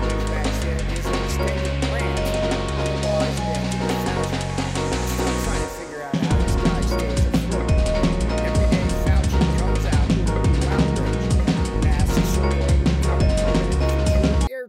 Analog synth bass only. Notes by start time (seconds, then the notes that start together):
Already playing: G#1
0.62 C#2
0.79 F#1
1.31 C#2
2.17 F#1
2.69 C#2
3.38 B1
3.55 B1
4.07 F#1
4.93 B1
5.44 F#1
6.31 D#1
6.83 A#1
7.69 D#1
8.20 A#1
8.89 D#1
9.06 C#2
9.58 G#1
10.44 C#2
10.96 G#1
11.13 B1
11.74 G#1
11.82 F#1
12.34 C#2
13.20 F#1
13.72 C#2
14.41 B1